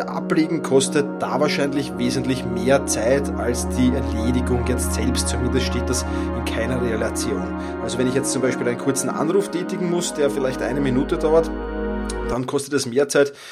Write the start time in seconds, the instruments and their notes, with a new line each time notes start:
Already playing: analog synth pad F#3 B3 D#4 G#4 A#4, glass harmonica F6
0.11 synth drone D#2
0.25 analog synth pad C#4
0.36 analog synth pad F4
8.96 synth drone G#1, analog synth pad G#3
9.01 glass harmonica F#6
9.38 analog synth pad B3
10.09 analog synth pad F#4 A#4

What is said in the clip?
ablegen kostet da wahrscheinlich wesentlich mehr Zeit als die Erledigung jetzt selbst. Zumindest steht das in keiner Relation. Also wenn ich jetzt zum Beispiel einen kurzen Anruf tätigen muss, der vielleicht eine Minute dauert, dann kostet es mehr Zeit,